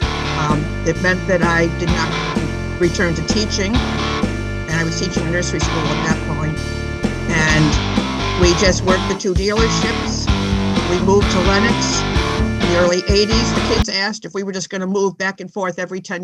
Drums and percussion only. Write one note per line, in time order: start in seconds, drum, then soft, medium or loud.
0.02 kick loud
0.02 open hi-hat medium
0.49 snare loud
0.49 open hi-hat medium
0.95 open hi-hat medium
1.42 snare loud
1.42 open hi-hat medium
1.89 kick loud
1.89 open hi-hat medium
2.35 snare loud
2.35 open hi-hat medium
2.83 open hi-hat medium
3.29 snare loud
3.29 open hi-hat medium
3.75 kick loud
3.75 open hi-hat medium
4.22 snare loud
4.22 open hi-hat medium
4.69 open hi-hat medium
5.15 snare loud
5.15 open hi-hat medium
5.62 kick loud
5.62 open hi-hat medium
6.09 snare loud
6.09 open hi-hat medium
6.57 open hi-hat medium
7.03 snare loud
7.03 open hi-hat medium
7.28 snare medium
7.39 snare medium
7.50 kick loud
7.50 crash loud
7.73 kick medium
7.96 snare loud
7.96 open hi-hat medium
8.43 kick loud
8.43 open hi-hat medium
8.66 kick medium
8.89 snare loud
8.89 open hi-hat medium
9.36 kick loud
9.36 open hi-hat medium
9.59 kick medium
9.82 snare loud
9.82 open hi-hat medium
10.29 kick loud
10.29 open hi-hat medium
10.52 kick medium
10.76 snare loud
10.76 open hi-hat medium
11.22 kick loud
11.22 open hi-hat medium
11.46 kick medium
11.69 snare loud
11.69 open hi-hat medium
12.16 kick loud
12.16 open hi-hat medium
12.39 kick medium
12.62 snare loud
12.62 open hi-hat medium
13.09 kick loud
13.09 open hi-hat medium
13.32 kick medium
13.55 snare loud
13.55 open hi-hat medium
13.79 kick loud